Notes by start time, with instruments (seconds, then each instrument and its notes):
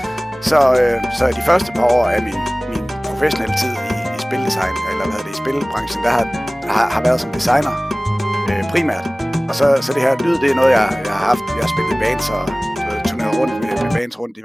0.03 upright bass A1, grand piano A3 A4 C5, flute A5, high bongo, high conga, high timbale, maracas
0.18 high bongo, high conga, high timbale, maracas
0.32 grand piano A3 A4 C5, high conga, maracas
0.46 upright bass G1, high bongo, low bongo, high conga, high timbale, low timbale, maracas
0.61 grand piano G3 G4 G5, high bongo, high conga, high timbale, maracas
0.75 grand piano G3 G4 G5, flute D5, high bongo, high conga, maracas
0.89 flute G5, high conga, maracas
1.03 grand piano A#3 A#4 D5, high bongo, high conga, high timbale, maracas
1.18 upright bass D2, flute G5, high conga, maracas
1.32 grand piano G3 G4 G5, flute F5, high bongo, high conga, high timbale, maracas
1.47 grand piano A#3 A#4 D5, high conga, high timbale, maracas
1.61 upright bass D2, flute F5, high bongo, low bongo, high conga, high timbale, maracas
1.75 grand piano A3 A4 C5, high conga, maracas
1.89 flute G5, high bongo, high conga, high timbale, maracas
2.03 grand piano F3 F4 F5, flute G5, high bongo, high conga, maracas
2.18 high bongo, high conga, high timbale, maracas
2.32 upright bass G1, grand piano B3 B4 D#5, flute A#5, high bongo, high conga, high timbale, maracas
2.46 high bongo, high conga, high timbale, maracas
2.61 grand piano B3 B4 D#5, high conga, maracas
2.75 upright bass C2, high bongo, low bongo, high conga, high timbale, maracas
2.89 grand piano G3 G4 G5, high bongo, high conga, high timbale, maracas
3.04 grand piano G3 G4 G5, flute D#5, high bongo, high conga, maracas
3.19 flute G5, high conga, maracas
3.32 grand piano A#3 A#4 C5, high bongo, high conga, high timbale, maracas
3.47 upright bass G2, flute G5, high conga, maracas
3.61 grand piano G3 G4 G5, high bongo, high conga, high timbale, maracas
3.75 grand piano A#3 A#4 C5, flute F5, high conga, high timbale, maracas
3.90 upright bass A2, high bongo, low bongo, high conga, high timbale, maracas
4.05 grand piano C4 C5 D#5, high conga, maracas
4.19 flute G5, high bongo, high conga, high timbale, maracas
4.33 grand piano G3 G4 G5, high bongo, high conga, maracas
4.47 flute A5, high bongo, high conga, high timbale, maracas
4.62 upright bass D2, grand piano A3 A4 C5, flute C6, high bongo, high conga, high timbale, maracas
4.76 high bongo, high conga, high timbale, maracas
4.90 grand piano A3 A4 C5, high conga, maracas
5.04 upright bass D#2, high bongo, low bongo, high conga, high timbale, low timbale, maracas
5.18 grand piano D#3 D#4 D#5, high bongo, high conga, high timbale, maracas
5.33 grand piano D#3 D#4 D#5, flute C6, high bongo, high conga, maracas
5.48 high conga, maracas
5.61 grand piano G3 G4 A#4, flute A#5, high bongo, high conga, high timbale, maracas
5.76 upright bass A#1, high conga, maracas
5.90 grand piano G3 G4 A#4, flute A#5, high bongo, high conga, high timbale, maracas
6.04 grand piano G3 G4 A#4, high conga, high timbale, maracas
6.19 upright bass A#1, flute G5, high bongo, low bongo, high conga, high timbale, maracas
6.34 grand piano C#3 C#4 C#5, high conga, maracas
6.48 flute F5, high bongo, high conga, high timbale, maracas
6.62 grand piano F3 F4 G#4, high bongo, high conga, maracas
6.76 high bongo, high conga, high timbale, maracas
6.90 upright bass D#2, grand piano D#3 D#4 D#5, high bongo, high conga, high timbale, maracas
7.05 high bongo, high conga, low conga, high timbale, maracas
7.19 upright bass A#1, grand piano G3 G4 A#4, maracas
7.33 upright bass G#1, high bongo, low bongo, high conga, high timbale, low timbale, maracas
7.48 grand piano D#3 D#4 D#5, high bongo, high conga, high timbale, maracas
7.62 grand piano D#3 D#4 D#5, flute D6, high bongo, high conga, maracas
7.77 high conga, maracas
7.91 grand piano G3 G4 G#4, flute C6, high bongo, high conga, high timbale, maracas
8.05 upright bass G#2, high conga, maracas
8.19 grand piano G3 G4 G#4, flute C6, high bongo, high conga, high timbale, maracas
8.33 grand piano G3 G4 G#4, high conga, high timbale, maracas
8.48 upright bass F#2, flute G#5, high bongo, low bongo, high conga, high timbale, low timbale, maracas
8.62 grand piano E3 E4 E5, high conga, maracas
8.76 flute G5, high bongo, high conga, high timbale, maracas
8.91 grand piano A#3 A#4 C#5, high bongo, high conga, maracas
9.05 high bongo, high conga, high timbale, maracas
9.19 upright bass A#2, grand piano E3 E4 E5, high bongo, high conga, high timbale, maracas
9.33 high bongo, high conga, low conga, high timbale, maracas
9.48 grand piano A#3 A#4 C#5, high conga, maracas
9.62 upright bass B2, high bongo, low bongo, high conga, high timbale, maracas
9.76 grand piano D#3 D#4 D#5, high bongo, high conga, high timbale, maracas
9.91 grand piano D#3 D#4 D#5, flute B5, high bongo, high conga, maracas
10.06 high conga, maracas
10.19 grand piano F#3 F#4 A#4, flute A#5, high bongo, high conga, high timbale, maracas
10.34 upright bass F#2, high conga, maracas
10.48 grand piano F#3 F#4 A#4, flute A#5, high bongo, high conga, high timbale, maracas
10.62 grand piano F#3 F#4 A#4, high conga, high timbale, maracas
10.76 upright bass A1, flute F#5, high bongo, low bongo, high conga, high timbale, low timbale, maracas
10.91 grand piano D#3 D#4 D#5, high conga, maracas
11.05 flute D6, high bongo, high conga, high timbale, maracas
11.19 grand piano G3 G4 A4, high bongo, high conga, maracas
11.33 flute C6, high bongo, high conga, high timbale, maracas
11.47 upright bass D2, grand piano D3 D4 D5, high bongo, high conga, high timbale, maracas
11.62 flute C6, high bongo, high conga, low conga, high timbale, maracas
11.77 upright bass A1, grand piano F#3 F#4 A4, high conga, low conga, maracas
11.91 upright bass G1, flute A5, high bongo, low bongo, high conga, high timbale, low timbale, maracas
12.05 grand piano D3 D4 D5, high bongo, high conga, high timbale, maracas
12.19 grand piano D3 D4 D5, flute C6, high bongo, high conga, maracas
12.33 high conga, maracas
12.47 grand piano F3 F4 G4, flute A#5, high bongo, high conga, high timbale, maracas
12.62 upright bass D2, high conga, maracas
12.76 grand piano F3 F4 G4, flute G5, high bongo, high conga, high timbale, maracas
12.90 grand piano F3 F4 G4, high conga, high timbale, maracas
13.05 upright bass F2, flute F5, high bongo, low bongo, high conga, high timbale, low timbale, maracas
13.19 grand piano D#3 D#4 D#5, flute G#5, high conga, maracas
13.33 high bongo, high conga, high timbale, maracas
13.42 high timbale
13.48 grand piano G#3 G#4 C5, high bongo, high conga, maracas
13.52 high timbale
13.62 flute G#5, high bongo, high conga, maracas
13.71 low timbale
13.76 upright bass A#1, grand piano D3 D4 D5, high conga, maracas
13.81 low timbale
13.90 flute G5, low bongo, high conga, low conga, maracas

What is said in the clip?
Så, øh, så de første par år af min, min professionelle tid i, i spildesign, eller hvad hedder det, i spilbranchen, der har, har, har været som designer øh, primært. Og så, så det her lyd, det er noget, jeg, jeg har haft. Jeg har spillet i bands og du ved, turneret rundt med, med bands rundt i